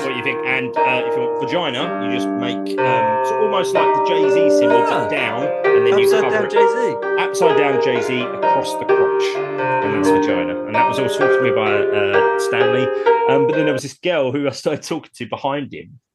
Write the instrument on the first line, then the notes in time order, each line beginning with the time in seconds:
lute
Already playing: D#3 A#3 F4
0.76 A#2 D#4
1.79 G2
2.78 C3
3.75 G3 D#4
4.23 D4
4.70 A#3 D#4
4.94 G#3
5.17 G3 F4
5.41 F3
5.64 D#3 G4
5.89 C#3
6.11 D#3 G#4
6.34 F3
6.56 G3 A#4
7.02 G4
7.42 A#4
7.49 G#3 G#4
7.72 A#3
7.95 G#3 F4
8.20 G3
8.42 F3 D#4
8.89 D#3 G4
9.35 D3 F4
9.58 C3
9.82 D3
10.05 D#3
10.28 F3
10.74 G3 D#4
10.98 G#3
11.21 F3 G4
11.66 G#3 F4
12.13 A#3 G4
12.60 C4 G#4
13.06 A#3 A#4
13.53 G#3 C5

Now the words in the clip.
what you think. And uh, if you want vagina, you just make um, so almost like the Jay Z symbol, Ah. but down, and then Upside you cover down it Jay Z. upside down Jay Z across the crotch. And that's Right. vagina. And that was all taught to me by uh, Stanley. Um, but then there was this girl who I started talking to behind him